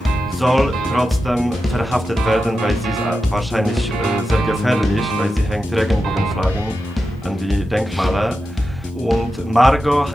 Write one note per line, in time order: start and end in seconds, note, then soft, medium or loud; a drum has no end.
0.05 0.25 F1 loud
0.05 0.30 D#4 medium
0.05 0.30 G#4 medium
0.05 0.31 C5 medium
0.05 kick loud
0.05 closed hi-hat medium
0.32 0.52 F2 loud
0.32 muted clean electric guitar stroke soft
0.32 closed hi-hat medium
0.47 0.57 D#4 medium
0.47 0.56 G#4 medium
0.47 0.56 C5 medium
0.47 closed hi-hat soft
0.58 0.78 F1 medium
0.58 muted clean electric guitar stroke medium
0.58 kick loud
0.58 snare loud
0.73 0.83 D#4 medium
0.73 0.84 G#4 medium
0.73 0.85 C5 medium
0.73 closed hi-hat soft
0.84 1.05 F2 loud
0.84 0.97 D#4 medium
0.84 0.97 G#4 medium
0.84 0.97 C5 medium
0.84 closed hi-hat medium
0.99 muted clean electric guitar stroke soft
0.99 closed hi-hat soft
1.11 1.31 F1 loud
1.11 muted clean electric guitar stroke soft
1.11 kick loud
1.11 closed hi-hat medium
1.26 muted clean electric guitar stroke medium
1.37 1.50 F2 medium
1.37 closed hi-hat medium
1.52 1.62 F2 medium
1.52 muted clean electric guitar stroke soft
1.52 snare soft
1.52 closed hi-hat soft
1.63 1.85 F1 loud
1.63 muted clean electric guitar stroke soft
1.63 kick loud
1.63 snare loud
1.78 muted clean electric guitar stroke soft
1.91 2.12 F2 medium
1.91 closed hi-hat medium
2.05 muted clean electric guitar stroke soft
2.05 closed hi-hat soft
2.17 2.38 A#1 loud
2.17 2.28 E4 medium
2.17 2.42 G#4 medium
2.17 2.43 C#5 medium
2.17 kick loud
2.17 closed hi-hat medium
2.28 2.42 F4 medium
2.28 closed hi-hat soft
2.43 2.72 A#2 medium
2.43 muted clean electric guitar stroke soft
2.43 closed hi-hat medium
2.58 2.69 F4 medium
2.58 2.68 G#4 medium
2.58 2.68 C#5 medium
2.58 closed hi-hat soft
2.70 2.91 A#1 loud
2.70 kick loud
2.70 snare loud
2.84 2.95 F4 medium
2.84 2.95 G#4 medium
2.84 2.97 C#5 medium
2.96 3.18 A#2 medium
2.96 3.08 F4 medium
2.96 3.09 G#4 medium
2.96 3.10 C#5 medium
2.96 closed hi-hat medium
3.11 muted clean electric guitar stroke medium
3.11 closed hi-hat soft
3.23 3.44 A#1 medium
3.23 muted clean electric guitar stroke soft
3.23 kick medium
3.23 closed hi-hat medium
3.38 muted clean electric guitar stroke soft
3.38 closed hi-hat soft
3.50 3.62 A#2 medium
3.50 closed hi-hat medium
3.65 3.74 A#2 loud
3.65 muted clean electric guitar stroke soft
3.65 snare soft
3.65 closed hi-hat soft
3.75 3.97 A#1 loud
3.75 muted clean electric guitar stroke soft
3.75 kick loud
3.75 snare loud
3.91 4.01 F4 medium
3.91 4.01 G#4 medium
3.91 4.01 C#5 medium
3.91 closed hi-hat soft
4.02 4.24 A#2 medium
4.02 4.18 F4 medium
4.02 4.18 G#4 medium
4.02 4.17 C#5 loud
4.02 closed hi-hat medium
4.18 muted clean electric guitar stroke medium
4.18 closed hi-hat soft
4.30 4.51 G#1 loud
4.30 4.55 D#4 medium
4.30 4.55 G4 medium
4.30 4.56 C5 medium
4.30 kick loud
4.30 closed hi-hat medium
4.56 4.85 G#2 medium
4.56 muted clean electric guitar stroke soft
4.56 closed hi-hat medium
4.71 4.82 D#4 soft
4.71 4.81 G4 medium
4.71 4.81 C5 medium
4.71 closed hi-hat soft
4.83 5.04 G#1 loud
4.83 muted clean electric guitar stroke soft
4.83 kick loud
4.83 snare loud
4.98 5.08 D#4 medium
4.98 5.09 G4 medium
4.98 5.10 C5 medium
4.98 closed hi-hat soft
5.09 5.31 G#2 loud
5.09 5.22 D#4 medium
5.09 5.22 G4 medium
5.09 5.22 C5 medium
5.09 open hi-hat medium
5.24 muted clean electric guitar stroke soft
5.24 closed hi-hat soft
5.36 5.57 F1 loud
5.36 muted clean electric guitar stroke medium
5.36 kick loud
5.36 closed hi-hat medium
5.51 muted clean electric guitar stroke soft
5.51 closed hi-hat soft
5.63 5.75 F2 medium
5.63 closed hi-hat medium
5.78 5.87 F2 medium
5.78 muted clean electric guitar stroke soft
5.78 snare soft
5.78 closed hi-hat medium
5.90 6.11 D#1 loud
5.90 muted clean electric guitar stroke soft
5.90 kick loud
5.90 snare medium
6.05 6.15 D#4 medium
6.05 6.15 G#4 medium
6.05 6.14 C5 medium
6.16 6.37 E1 loud
6.16 6.32 D#4 medium
6.16 6.32 G#4 medium
6.16 6.31 C5 medium
6.16 mid tom loud
6.31 muted clean electric guitar stroke medium
6.31 floor tom loud
6.43 6.64 F1 loud
6.43 kick medium
6.43 crash medium
6.70 6.91 F2 medium
6.70 closed hi-hat soft
6.85 closed hi-hat soft
6.97 7.17 F1 medium
6.97 kick loud
6.97 snare medium
7.23 7.44 F2 medium
7.23 closed hi-hat soft
7.38 closed hi-hat soft
7.50 7.71 F1 medium
7.50 kick loud
7.50 closed hi-hat medium
7.77 7.89 F2 medium
7.77 closed hi-hat medium
7.92 8.01 F2 medium
7.92 closed hi-hat soft
8.04 8.25 F1 medium
8.04 kick loud
8.04 snare medium
8.31 8.51 F2 medium
8.31 closed hi-hat medium
8.45 closed hi-hat soft
8.57 8.78 F1 medium
8.57 kick medium
8.57 closed hi-hat medium
8.84 9.04 F2 medium
8.84 closed hi-hat soft
8.99 closed hi-hat soft
9.11 9.32 F1 medium
9.11 kick loud
9.11 snare loud
9.38 9.59 F2 medium
9.38 closed hi-hat soft
9.53 closed hi-hat soft
9.65 9.85 F1 medium
9.65 kick medium
9.65 closed hi-hat medium
9.80 closed hi-hat soft
9.91 10.03 F2 medium
9.91 closed hi-hat medium
10.06 10.13 F2 medium
10.06 closed hi-hat soft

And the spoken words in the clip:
soll trotzdem verhaftet werden, weil sie ist äh, wahrscheinlich äh, sehr gefährlich, weil sie hängt Regenbogenflaggen an die Denkmale. Und Margot